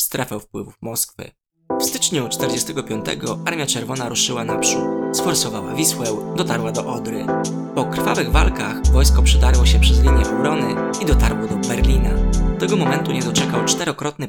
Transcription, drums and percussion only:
0, 0, Header, 1, 2, 480
1, 0, Start_track
1, 0, Tempo, 697674
1, 1045, Time_signature, 4, 2, 24, 8
1, 9499, End_track
2, 0, Start_track
2, 0, Title_t, "Drums"
2, 1283, Note_on_c, 9, 82, 45
2, 1352, Note_off_c, 9, 82, 0
2, 1764, Note_on_c, 9, 82, 46
2, 1833, Note_off_c, 9, 82, 0
2, 2245, Note_on_c, 9, 82, 46
2, 2314, Note_off_c, 9, 82, 0
2, 2723, Note_on_c, 9, 82, 47
2, 2791, Note_off_c, 9, 82, 0
2, 3201, Note_on_c, 9, 82, 46
2, 3270, Note_off_c, 9, 82, 0
2, 3682, Note_on_c, 9, 82, 49
2, 3751, Note_off_c, 9, 82, 0
2, 4162, Note_on_c, 9, 82, 49
2, 4231, Note_off_c, 9, 82, 0
2, 4641, Note_on_c, 9, 82, 50
2, 4710, Note_off_c, 9, 82, 0
2, 5123, Note_on_c, 9, 82, 48
2, 5191, Note_off_c, 9, 82, 0
2, 5604, Note_on_c, 9, 82, 48
2, 5673, Note_off_c, 9, 82, 0
2, 6086, Note_on_c, 9, 82, 48
2, 6154, Note_off_c, 9, 82, 0
2, 6564, Note_on_c, 9, 82, 49
2, 6632, Note_off_c, 9, 82, 0
2, 7043, Note_on_c, 9, 82, 46
2, 7112, Note_off_c, 9, 82, 0
2, 7524, Note_on_c, 9, 82, 47
2, 7593, Note_off_c, 9, 82, 0
2, 8002, Note_on_c, 9, 82, 47
2, 8071, Note_off_c, 9, 82, 0
2, 8483, Note_on_c, 9, 82, 48
2, 8552, Note_off_c, 9, 82, 0
2, 8724, Note_on_c, 9, 82, 39
2, 8793, Note_off_c, 9, 82, 0
2, 9086, Note_on_c, 9, 82, 52
2, 9155, Note_off_c, 9, 82, 0
2, 9202, Note_on_c, 9, 38, 71
2, 9202, Note_on_c, 9, 82, 39
2, 9271, Note_off_c, 9, 38, 0
2, 9271, Note_off_c, 9, 82, 0
2, 9499, End_track
0, 0, End_of_file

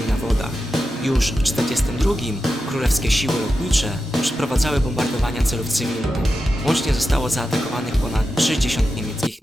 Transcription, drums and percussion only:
0, 0, Header, 1, 2, 480
1, 0, Start_track
1, 0, Tempo, 424628
1, 1304, Time_signature, 4, 2, 24, 8
1, 10477, End_track
2, 0, Start_track
2, 0, Title_t, "Drums"
2, 99, Note_on_c, 9, 36, 78
2, 212, Note_off_c, 9, 36, 0
2, 341, Note_on_c, 9, 36, 110
2, 343, Note_on_c, 9, 46, 58
2, 454, Note_off_c, 9, 36, 0
2, 456, Note_off_c, 9, 46, 0
2, 591, Note_on_c, 9, 38, 33
2, 704, Note_off_c, 9, 38, 0
2, 829, Note_on_c, 9, 46, 58
2, 833, Note_on_c, 9, 38, 111
2, 942, Note_off_c, 9, 46, 0
2, 946, Note_off_c, 9, 38, 0
2, 1304, Note_on_c, 9, 46, 53
2, 1305, Note_on_c, 9, 36, 113
2, 1417, Note_off_c, 9, 46, 0
2, 1418, Note_off_c, 9, 36, 0
2, 1546, Note_on_c, 9, 36, 87
2, 1659, Note_off_c, 9, 36, 0
2, 1665, Note_on_c, 9, 38, 33
2, 1778, Note_off_c, 9, 38, 0
2, 1785, Note_on_c, 9, 46, 55
2, 1789, Note_on_c, 9, 38, 107
2, 1898, Note_off_c, 9, 46, 0
2, 1902, Note_off_c, 9, 38, 0
2, 2027, Note_on_c, 9, 36, 79
2, 2140, Note_off_c, 9, 36, 0
2, 2269, Note_on_c, 9, 36, 110
2, 2269, Note_on_c, 9, 46, 58
2, 2382, Note_off_c, 9, 36, 0
2, 2382, Note_off_c, 9, 46, 0
2, 2756, Note_on_c, 9, 46, 55
2, 2761, Note_on_c, 9, 38, 110
2, 2870, Note_off_c, 9, 46, 0
2, 2874, Note_off_c, 9, 38, 0
2, 3230, Note_on_c, 9, 46, 62
2, 3231, Note_on_c, 9, 36, 116
2, 3343, Note_off_c, 9, 46, 0
2, 3345, Note_off_c, 9, 36, 0
2, 3470, Note_on_c, 9, 36, 93
2, 3583, Note_off_c, 9, 36, 0
2, 3710, Note_on_c, 9, 46, 62
2, 3715, Note_on_c, 9, 38, 116
2, 3823, Note_off_c, 9, 46, 0
2, 3828, Note_off_c, 9, 38, 0
2, 3952, Note_on_c, 9, 36, 74
2, 4065, Note_off_c, 9, 36, 0
2, 4193, Note_on_c, 9, 36, 114
2, 4193, Note_on_c, 9, 46, 58
2, 4306, Note_off_c, 9, 36, 0
2, 4306, Note_off_c, 9, 46, 0
2, 4675, Note_on_c, 9, 46, 61
2, 4679, Note_on_c, 9, 38, 107
2, 4788, Note_off_c, 9, 46, 0
2, 4792, Note_off_c, 9, 38, 0
2, 5153, Note_on_c, 9, 36, 105
2, 5157, Note_on_c, 9, 46, 59
2, 5266, Note_off_c, 9, 36, 0
2, 5270, Note_off_c, 9, 46, 0
2, 5391, Note_on_c, 9, 36, 90
2, 5504, Note_off_c, 9, 36, 0
2, 5633, Note_on_c, 9, 46, 59
2, 5637, Note_on_c, 9, 38, 114
2, 5746, Note_off_c, 9, 46, 0
2, 5750, Note_off_c, 9, 38, 0
2, 5869, Note_on_c, 9, 36, 78
2, 5982, Note_off_c, 9, 36, 0
2, 6109, Note_on_c, 9, 36, 107
2, 6109, Note_on_c, 9, 46, 55
2, 6222, Note_off_c, 9, 36, 0
2, 6223, Note_off_c, 9, 46, 0
2, 6358, Note_on_c, 9, 38, 29
2, 6471, Note_off_c, 9, 38, 0
2, 6592, Note_on_c, 9, 38, 59
2, 6705, Note_off_c, 9, 38, 0
2, 6825, Note_on_c, 9, 45, 91
2, 6938, Note_off_c, 9, 45, 0
2, 6952, Note_on_c, 9, 43, 82
2, 7065, Note_off_c, 9, 43, 0
2, 7065, Note_on_c, 9, 49, 98
2, 7066, Note_on_c, 9, 36, 110
2, 7178, Note_off_c, 9, 49, 0
2, 7179, Note_off_c, 9, 36, 0
2, 7306, Note_on_c, 9, 36, 95
2, 7419, Note_off_c, 9, 36, 0
2, 7433, Note_on_c, 9, 38, 32
2, 7545, Note_on_c, 9, 46, 62
2, 7546, Note_off_c, 9, 38, 0
2, 7550, Note_on_c, 9, 38, 109
2, 7658, Note_off_c, 9, 46, 0
2, 7663, Note_off_c, 9, 38, 0
2, 7783, Note_on_c, 9, 36, 85
2, 7896, Note_off_c, 9, 36, 0
2, 8024, Note_on_c, 9, 36, 114
2, 8026, Note_on_c, 9, 46, 67
2, 8137, Note_off_c, 9, 36, 0
2, 8139, Note_off_c, 9, 46, 0
2, 8270, Note_on_c, 9, 38, 31
2, 8383, Note_off_c, 9, 38, 0
2, 8504, Note_on_c, 9, 46, 60
2, 8508, Note_on_c, 9, 38, 114
2, 8617, Note_off_c, 9, 46, 0
2, 8621, Note_off_c, 9, 38, 0
2, 8978, Note_on_c, 9, 46, 59
2, 8979, Note_on_c, 9, 36, 104
2, 9091, Note_off_c, 9, 46, 0
2, 9092, Note_off_c, 9, 36, 0
2, 9220, Note_on_c, 9, 36, 87
2, 9333, Note_off_c, 9, 36, 0
2, 9462, Note_on_c, 9, 46, 57
2, 9466, Note_on_c, 9, 38, 118
2, 9575, Note_off_c, 9, 46, 0
2, 9579, Note_off_c, 9, 38, 0
2, 9700, Note_on_c, 9, 36, 77
2, 9813, Note_off_c, 9, 36, 0
2, 9940, Note_on_c, 9, 36, 108
2, 9944, Note_on_c, 9, 46, 61
2, 10053, Note_off_c, 9, 36, 0
2, 10057, Note_off_c, 9, 46, 0
2, 10192, Note_on_c, 9, 38, 32
2, 10305, Note_off_c, 9, 38, 0
2, 10428, Note_on_c, 9, 46, 58
2, 10432, Note_on_c, 9, 38, 110
2, 10477, Note_off_c, 9, 38, 0
2, 10477, Note_off_c, 9, 46, 0
2, 10477, End_track
0, 0, End_of_file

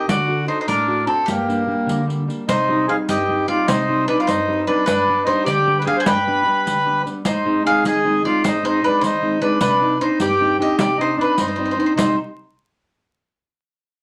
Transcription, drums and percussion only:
0, 0, Header, 1, 2, 480
1, 0, Start_track
1, 0, Key_signature, -3, "minor"
1, 0, Tempo, 398406
1, 94, Time_signature, 6, 3, 24, 8
1, 9216, Tempo, 392927
1, 17007, End_track
2, 0, Start_track
2, 0, Title_t, "Riq"
2, 108, Note_on_c, 9, 54, 69
2, 228, Note_off_c, 9, 54, 0
2, 825, Note_on_c, 9, 54, 43
2, 945, Note_off_c, 9, 54, 0
2, 1542, Note_on_c, 9, 54, 53
2, 1662, Note_off_c, 9, 54, 0
2, 1804, Note_on_c, 9, 54, 17
2, 1925, Note_off_c, 9, 54, 0
2, 2280, Note_on_c, 9, 54, 45
2, 2400, Note_off_c, 9, 54, 0
2, 2531, Note_on_c, 9, 54, 20
2, 2652, Note_off_c, 9, 54, 0
2, 2770, Note_on_c, 9, 54, 19
2, 2891, Note_off_c, 9, 54, 0
2, 2997, Note_on_c, 9, 54, 59
2, 3118, Note_off_c, 9, 54, 0
2, 3718, Note_on_c, 9, 54, 47
2, 3839, Note_off_c, 9, 54, 0
2, 4437, Note_on_c, 9, 54, 68
2, 4557, Note_off_c, 9, 54, 0
2, 5161, Note_on_c, 9, 54, 53
2, 5281, Note_off_c, 9, 54, 0
2, 5871, Note_on_c, 9, 54, 59
2, 5992, Note_off_c, 9, 54, 0
2, 6597, Note_on_c, 9, 54, 51
2, 6718, Note_off_c, 9, 54, 0
2, 7303, Note_on_c, 9, 54, 67
2, 7424, Note_off_c, 9, 54, 0
2, 8035, Note_on_c, 9, 54, 52
2, 8156, Note_off_c, 9, 54, 0
2, 8515, Note_on_c, 9, 54, 21
2, 8636, Note_off_c, 9, 54, 0
2, 8735, Note_on_c, 9, 54, 59
2, 8855, Note_off_c, 9, 54, 0
2, 9465, Note_on_c, 9, 54, 47
2, 9587, Note_off_c, 9, 54, 0
2, 10187, Note_on_c, 9, 54, 60
2, 10309, Note_off_c, 9, 54, 0
2, 10913, Note_on_c, 9, 54, 48
2, 11035, Note_off_c, 9, 54, 0
2, 11607, Note_on_c, 9, 54, 64
2, 11729, Note_off_c, 9, 54, 0
2, 12330, Note_on_c, 9, 54, 52
2, 12452, Note_off_c, 9, 54, 0
2, 13049, Note_on_c, 9, 54, 74
2, 13171, Note_off_c, 9, 54, 0
2, 13770, Note_on_c, 9, 54, 56
2, 13893, Note_off_c, 9, 54, 0
2, 14512, Note_on_c, 9, 54, 78
2, 14634, Note_off_c, 9, 54, 0
2, 17007, End_track
0, 0, End_of_file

